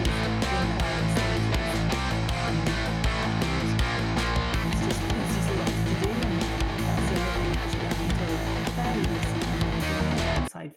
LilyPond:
<<
  \new Staff \with { instrumentName = "Distorted electric guitar" } { \clef bass \time 4/4 \key a \minor \tempo 4 = 160 <a, e a>8 <a, e>8 <c g c'>8 <a, e>8 <bes, f bes>8 <a, e>8 <a, e a>8 <a, e>8 | <a, e a>8 <a, e>8 <c g c'>8 <a, e>8 <bes, f bes>8 <a, e>8 <a, e a>8 <a, e>8 | <a, e a>8 <a, e>8 <c g c'>8 <a, e>8 <bes, f bes>8 <a, e>8 <bes, f bes>4 | <a, e a>16 <a, e>16 <a, e>16 <a, e>16 <a, e>16 <a, e>16 <a, e>16 <a, e>16 <a, e>8 <a, e>16 <a, e>16 <a, e>8 <a, e>16 <a, e>16 |
<a, e>16 <a, e>16 <a, e>16 <a, e>16 <a, e>16 <a, e>16 <a, e>16 <a, e>16 <a, e>8 <a, e>16 <a, e>16 <bes, f bes>8 <bes, f>16 <bes, f>16 | <a, e a>16 <a, e>16 <a, e>16 <a, e>16 <a, e>16 <a, e>16 <a, e>16 <a, e>16 <a, e>8 <a, e>16 <a, e>16 <a, e>8 <a, e>16 <a, e>16 | <a, e>16 <a, e>16 <a, e>16 <a, e>16 <a, e>16 <a, e>16 <a, e>16 <a, e>16 <dis ais dis'>8 <dis ais>16 <dis ais>16 <e, b, e>8 <e, b,>16 r16 | }
  \new Staff \with { instrumentName = "Picked electric bass" } { \clef bass \time 4/4 \key a \minor a,,8 a,,8 c,8 a,,8 bes,,8 a,,8 a,,8 a,,8 | a,,8 a,,8 c,8 a,,8 bes,,8 a,,8 a,,8 a,,8 | a,,8 a,,8 c,8 a,,8 bes,,8 a,,8 bes,,4 | a,,8 a,,8 g,,8 a,,8 a,,4 a,,4 |
a,,8 a,,8 a,,8 g,,8 a,,8 c,8 bes,,8 g,,8 | a,,8 a,,8 g,,8 a,,8 a,,4 a,,4 | a,,8 a,,8 a,,8 g,,8 dis,8 dis,8 e,,8 b,,8 | }
  \new DrumStaff \with { instrumentName = "Drums" } \drummode { \time 4/4 <cymc bd>8 cymc8 <cymc sn>8 cymc8 <cymc bd>8 cymc8 <cymc sn>8 cymc8 | <cymc bd>8 <cymc sn>8 <cymc sn>8 cymc8 <cymc bd>8 cymc8 <cymc sn>8 cymc8 | <cymc bd>8 cymc8 <cymc sn>8 cymc8 <cymc bd>8 cymc8 sn8 tomfh8 | <hho bd>8 bd8 <hho sn>8 bd8 hho4 <hho sn>4 |
<hho bd>8 bd8 <hho sn>8 bd8 hho4 <hho sn>4 | <hho bd>8 bd8 <hho sn>8 bd8 hho4 <hho sn>4 | <hho bd>8 bd8 <hho sn>8 bd8 hho4 sn8 tomfh8 | }
>>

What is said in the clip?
is in the early stages, um, and there's just there's just lots to do. And that's the other thing actually. Up until fairly recently we were doing it alongside